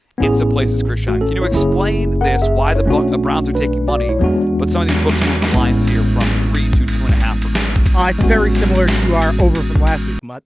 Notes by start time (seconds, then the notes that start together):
0.18 A1 B3 C#4 E4
0.23 G#4
1.08 A3 F#4
1.21 C#4 A4
1.41 E4 C#5
1.52 F#1 A#3 C#4 E4
1.57 G#4
2.21 A#4 F#5
2.42 G#4 E5
2.75 E4 C#5
2.86 B1 A3 C#4 D4
2.90 F#4
3.55 D4 B4
3.88 F#4 D5
4.09 E4 C#5
4.19 E2 F#3 B3 D4
4.24 G#3 F#4
4.89 snare
5.09 snare
5.22 snare
5.42 snare
5.53 A1 G#3 B3 C#4, kick, ride
5.57 E4
5.87 ride
6.20 snare, hi-hat pedal, ride
6.55 ride
6.73 kick
6.88 ride
7.09 kick, snare
7.20 ride
7.42 ride
7.55 snare, hi-hat pedal, ride
7.76 kick
7.86 kick, ride
8.19 A1 G#3 B3 C#4, kick, ride
8.24 F#4
8.55 snare, ride
8.75 ride
8.88 snare, hi-hat pedal, ride
9.22 ride
9.40 kick, ride
9.55 ride
9.76 kick
9.87 ride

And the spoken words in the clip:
in some places. Chris Shine, can you explain this? Why the uh, Browns are taking money, but some of these books are moving the lines here from three to two and a half for Cleveland. Uh, it's very similar to our over from last week, Mutt.